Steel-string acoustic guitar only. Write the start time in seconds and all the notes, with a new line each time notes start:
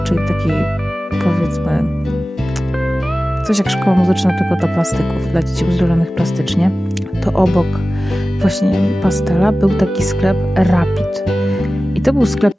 Already playing: G2 D3 G3 B3 D4 B4
0.47 G3 B3 D4 B4
1.12 G2 D3 G3 B3 D4 B4
1.42 G3 B3 D4 B4
2.05 G3 B3 D4 B4
2.37 C3 G3 C4 E4 A4
3.00 G3 C4 E4 A4
3.64 C3 G3 C4 E4 A4
3.97 C4 E4 A4
4.62 C4 E4 A4
4.92 C3 G3 C4 E4 A4
5.24 C4 E4 A4
5.55 G3 C4 E4 A4
6.18 C3 G3 C4 E4 A4
6.51 C4 E4 A4
7.14 C4 E4 A4
7.46 G2 D3 G3 B3 D4 G4
8.09 G3 B3 D4 G4
8.72 G2 D3 G3 B3 D4 G4
9.04 G3 B3 D4 G4
9.67 G3 B3 D4 G4
9.99 G2 D3 G3 B3 D4 G4
10.62 G3 B3 D4 G4
11.26 G2 D3 G3 B3 D4 G4
11.58 G3 B3 D4 G4
12.20 G3 B3 D4 G4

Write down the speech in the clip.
czyli takiej powiedzmy coś jak szkoła muzyczna, tylko dla plastyków, dla dzieci uzdrowionych plastycznie. To obok właśnie pastela był taki sklep Rapid. I to był sklep